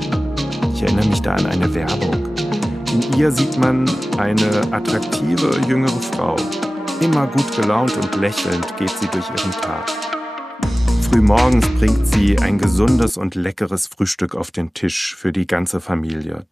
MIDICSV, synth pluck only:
0, 0, Header, 1, 2, 480
1, 0, Start_track
1, 0, Key_signature, -5, "minor"
1, 0, Tempo, 500000
1, 602, Time_signature, 4, 2, 24, 8
1, 12572, End_track
2, 0, Start_track
2, 0, Title_t, "Synth pluck"
2, 0, Program_c, 0, 84
2, 118, Note_on_c, 0, 63, 94
2, 244, Note_off_c, 0, 63, 0
2, 360, Note_on_c, 0, 61, 75
2, 485, Note_off_c, 0, 61, 0
2, 599, Note_on_c, 0, 58, 85
2, 724, Note_off_c, 0, 58, 0
2, 840, Note_on_c, 0, 58, 74
2, 965, Note_off_c, 0, 58, 0
2, 1080, Note_on_c, 0, 58, 82
2, 1205, Note_off_c, 0, 58, 0
2, 1318, Note_on_c, 0, 63, 78
2, 1394, Note_off_c, 0, 63, 0
2, 1562, Note_on_c, 0, 63, 104
2, 1686, Note_off_c, 0, 63, 0
2, 1801, Note_on_c, 0, 65, 73
2, 1925, Note_off_c, 0, 65, 0
2, 1937, Note_on_c, 0, 70, 77
2, 2036, Note_off_c, 0, 70, 0
2, 2042, Note_on_c, 0, 65, 80
2, 2173, Note_off_c, 0, 65, 0
2, 2282, Note_on_c, 0, 65, 73
2, 2357, Note_off_c, 0, 65, 0
2, 2417, Note_on_c, 0, 56, 78
2, 2474, Note_off_c, 0, 56, 0
2, 2521, Note_on_c, 0, 58, 84
2, 2645, Note_off_c, 0, 58, 0
2, 2760, Note_on_c, 0, 58, 76
2, 2885, Note_off_c, 0, 58, 0
2, 3000, Note_on_c, 0, 58, 80
2, 3125, Note_off_c, 0, 58, 0
2, 3241, Note_on_c, 0, 63, 78
2, 3316, Note_off_c, 0, 63, 0
2, 3482, Note_on_c, 0, 63, 103
2, 3606, Note_off_c, 0, 63, 0
2, 3721, Note_on_c, 0, 61, 77
2, 3845, Note_off_c, 0, 61, 0
2, 3964, Note_on_c, 0, 58, 83
2, 4087, Note_off_c, 0, 58, 0
2, 4202, Note_on_c, 0, 58, 73
2, 4326, Note_off_c, 0, 58, 0
2, 4442, Note_on_c, 0, 58, 81
2, 4566, Note_off_c, 0, 58, 0
2, 4681, Note_on_c, 0, 63, 76
2, 4756, Note_off_c, 0, 63, 0
2, 4920, Note_on_c, 0, 63, 99
2, 5045, Note_off_c, 0, 63, 0
2, 5161, Note_on_c, 0, 61, 81
2, 5285, Note_off_c, 0, 61, 0
2, 5402, Note_on_c, 0, 58, 87
2, 5526, Note_off_c, 0, 58, 0
2, 5641, Note_on_c, 0, 58, 75
2, 5765, Note_off_c, 0, 58, 0
2, 5880, Note_on_c, 0, 58, 82
2, 6005, Note_off_c, 0, 58, 0
2, 6120, Note_on_c, 0, 63, 73
2, 6196, Note_off_c, 0, 63, 0
2, 6363, Note_on_c, 0, 63, 101
2, 6486, Note_off_c, 0, 63, 0
2, 6602, Note_on_c, 0, 61, 75
2, 6726, Note_off_c, 0, 61, 0
2, 6842, Note_on_c, 0, 58, 86
2, 6966, Note_off_c, 0, 58, 0
2, 7081, Note_on_c, 0, 58, 78
2, 7205, Note_off_c, 0, 58, 0
2, 7321, Note_on_c, 0, 58, 90
2, 7445, Note_off_c, 0, 58, 0
2, 7563, Note_on_c, 0, 63, 78
2, 7637, Note_off_c, 0, 63, 0
2, 7801, Note_on_c, 0, 63, 104
2, 7925, Note_off_c, 0, 63, 0
2, 8040, Note_on_c, 0, 61, 76
2, 8165, Note_off_c, 0, 61, 0
2, 8281, Note_on_c, 0, 58, 82
2, 8405, Note_off_c, 0, 58, 0
2, 8519, Note_on_c, 0, 58, 77
2, 8644, Note_off_c, 0, 58, 0
2, 8761, Note_on_c, 0, 58, 82
2, 8885, Note_off_c, 0, 58, 0
2, 9004, Note_on_c, 0, 63, 76
2, 9077, Note_off_c, 0, 63, 0
2, 9241, Note_on_c, 0, 63, 111
2, 9365, Note_off_c, 0, 63, 0
2, 9481, Note_on_c, 0, 63, 100
2, 9612, Note_off_c, 0, 63, 0
2, 9722, Note_on_c, 0, 63, 105
2, 9846, Note_off_c, 0, 63, 0
2, 9962, Note_on_c, 0, 61, 77
2, 10086, Note_off_c, 0, 61, 0
2, 10201, Note_on_c, 0, 58, 81
2, 10325, Note_off_c, 0, 58, 0
2, 10442, Note_on_c, 0, 58, 75
2, 10566, Note_off_c, 0, 58, 0
2, 10683, Note_on_c, 0, 58, 85
2, 10806, Note_off_c, 0, 58, 0
2, 10920, Note_on_c, 0, 63, 76
2, 10996, Note_off_c, 0, 63, 0
2, 11160, Note_on_c, 0, 63, 103
2, 11285, Note_off_c, 0, 63, 0
2, 11401, Note_on_c, 0, 61, 78
2, 11525, Note_off_c, 0, 61, 0
2, 11642, Note_on_c, 0, 58, 83
2, 11766, Note_off_c, 0, 58, 0
2, 11882, Note_on_c, 0, 58, 76
2, 12006, Note_off_c, 0, 58, 0
2, 12122, Note_on_c, 0, 58, 84
2, 12246, Note_off_c, 0, 58, 0
2, 12361, Note_on_c, 0, 63, 75
2, 12436, Note_off_c, 0, 63, 0
2, 12572, End_track
0, 0, End_of_file